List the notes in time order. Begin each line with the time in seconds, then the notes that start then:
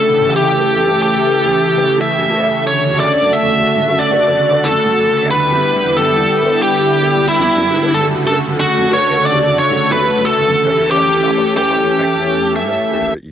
Already playing: C#3 A3 A4
0.03 E3 G4
0.36 G4
1.02 G4
2.01 E5
2.67 D3 A3 F#4 C#5
3.00 D5
3.33 E5
3.99 D5
4.65 A4
5.30 G3 B3 E4 G4 B4
5.97 A4
6.62 G4
7.28 E4
7.94 C#3 A3 F#4 A4
8.27 A4
8.60 F#4
8.93 C#5
9.26 D5
9.59 C#5
9.92 B4
10.25 A4
10.58 E3 C#4 G4 A4
10.91 G4
11.57 G4
12.56 E5